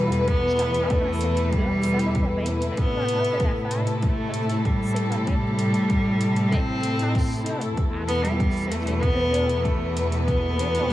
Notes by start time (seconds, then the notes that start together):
Already playing: E2 B2 G3 A3 E4 B4
0.12 closed hi-hat
0.25 B3, kick, closed hi-hat
0.59 closed hi-hat
0.74 closed hi-hat
0.89 A3, kick, closed hi-hat
1.21 closed hi-hat
1.37 closed hi-hat
1.52 G3, kick, closed hi-hat
1.83 closed hi-hat
1.99 closed hi-hat
2.15 kick, closed hi-hat
2.46 closed hi-hat
2.62 closed hi-hat
2.77 A2 C3 B3, kick, closed hi-hat
3.08 A4, closed hi-hat
3.25 closed hi-hat
3.40 kick, closed hi-hat
3.71 closed hi-hat
3.87 closed hi-hat
4.02 A3, kick, closed hi-hat
4.34 closed hi-hat
4.49 closed hi-hat
4.65 G3, kick, closed hi-hat
4.96 closed hi-hat
5.12 closed hi-hat
5.27 G3, kick, closed hi-hat
5.59 closed hi-hat
5.74 closed hi-hat
5.90 kick, closed hi-hat
6.21 closed hi-hat
6.36 closed hi-hat
6.52 C4, kick, closed hi-hat
6.83 closed hi-hat
6.99 closed hi-hat
7.15 kick, closed hi-hat
7.46 closed hi-hat
7.61 closed hi-hat
7.77 E2 B2, kick, closed hi-hat
8.08 B3, closed hi-hat
8.24 G3, closed hi-hat
8.40 kick, closed hi-hat
8.66 B4
8.70 A3, closed hi-hat
8.87 closed hi-hat
9.02 B3, kick, closed hi-hat
9.34 closed hi-hat
9.49 closed hi-hat
9.64 A3, kick, closed hi-hat
9.97 closed hi-hat
10.12 closed hi-hat
10.25 B3, kick, closed hi-hat
10.59 closed hi-hat
10.75 closed hi-hat